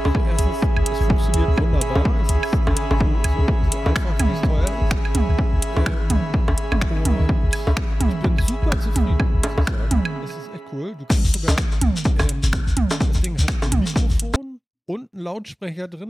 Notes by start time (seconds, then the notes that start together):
Already playing: C#4 G#4 E5 B5
0.05 C#2, low bongo
0.15 kick
0.39 C#2, closed hi-hat
0.62 kick
0.76 C#2, high woodblock
0.86 closed hi-hat
1.00 G#1
1.10 kick
1.34 C#2, closed hi-hat
1.48 C#2
1.58 kick, high woodblock
1.72 C#2
1.81 closed hi-hat
1.95 C#2, low bongo
2.05 kick
2.29 C#2, closed hi-hat
2.43 high woodblock
2.53 kick
2.67 C#2, low bongo
2.77 closed hi-hat
2.91 G#1, low bongo
3.00 kick
3.24 C#2, closed hi-hat, high woodblock
3.38 C#2
3.48 kick
3.62 C#2
3.72 closed hi-hat
3.86 C#2, low bongo
3.96 finger snap, kick
4.19 C#2, closed hi-hat, mid tom, high woodblock
4.43 kick
4.57 C#2
4.67 closed hi-hat
4.81 G#1
4.91 finger snap, kick
5.05 high woodblock
5.15 C#2, closed hi-hat, mid tom
5.29 C#2
5.39 kick
5.53 C#2
5.62 closed hi-hat
5.76 C#2, low bongo
5.86 finger snap, kick, high woodblock
6.10 C#2, closed hi-hat, mid tom
6.34 kick
6.48 C#2, low bongo
6.58 closed hi-hat
6.72 G#1, mid tom, low bongo, high woodblock
6.81 finger snap, kick
7.05 C#2, closed hi-hat, mid tom
7.19 C#2
7.29 kick
7.43 C#2
7.53 closed hi-hat, high woodblock
7.67 C#2, low bongo
7.77 finger snap, kick
8.00 C#2, closed hi-hat, mid tom
8.24 kick
8.38 C#2, high woodblock
8.48 closed hi-hat
8.62 G#1
8.72 finger snap, kick
8.96 C#2, closed hi-hat, mid tom
9.10 C#2
9.20 kick, high woodblock
9.34 C#2
9.43 closed hi-hat, low bongo
9.57 C#2, low bongo
9.67 finger snap, kick
9.91 C#2, closed hi-hat, mid tom
10.05 high woodblock
11.10 kick, crash, shekere
11.24 C#2, shekere
11.34 closed hi-hat
11.48 C#2, low bongo, shekere
11.58 finger snap, kick, shekere
11.72 shekere
11.81 C#2, closed hi-hat, mid tom
11.96 shekere
12.05 kick, shekere
12.19 C#2, low bongo, high woodblock, shekere
12.29 closed hi-hat
12.43 G#1, shekere
12.53 finger snap, kick, shekere
12.67 C#2, shekere
12.77 C#2, closed hi-hat, mid tom
12.90 low bongo, shekere
13.01 kick, shekere
13.14 C#2, shekere
13.24 closed hi-hat
13.38 C#2, shekere
13.48 finger snap, kick, high woodblock, shekere
13.62 low bongo, shekere
13.72 C#2, closed hi-hat, mid tom
13.86 shekere
13.96 kick, shekere
14.10 C#2, shekere
14.20 closed hi-hat